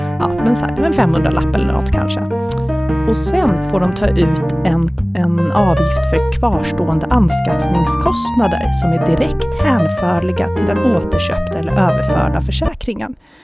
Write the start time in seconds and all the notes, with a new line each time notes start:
Already playing: G2 D3 D4
0.20 F3 F4
0.38 D2 D3 D4
0.77 D2 G3 G4
0.96 C2
1.15 D#3 D#4
1.54 G3 G4
1.92 G2 D#4 D#5
2.30 A#3 A#4
2.49 C2
2.69 D#4 D#5
2.89 D#3 D#4
3.26 G3 G4
3.45 G1 D3 D4
3.84 A#1 G3 G4
4.03 C2
4.22 D#3 D#4
4.41 D#3 A#3 D4
4.99 G2
5.38 C5
5.56 C2 C#5
5.77 D5
5.96 D#5
6.16 A#4
6.52 G2 D#3 A#3 D4
6.90 D2
7.10 C2
7.30 F5
7.48 D#3 A#3 D4 D#5
7.62 G5
7.75 A#5
7.87 D6
8.06 D#2 C6
8.25 A#5
8.44 G#5
8.63 C2 G5
8.82 F5
8.97 D#3 A#3 D5 D#5
9.02 D4
9.20 G4
9.40 A#4
9.59 G2 D5
9.79 D#5
9.97 G2 D5
10.17 F2 C5
10.36 A#4
10.55 G3 G#3 D#4 G#4
10.76 C5
10.94 A#4
11.12 F2 D5
11.31 D#5
11.51 G4
11.69 C2 C5
11.89 D#5
12.08 D#3 A#3 D4 D5
12.64 C2 D#3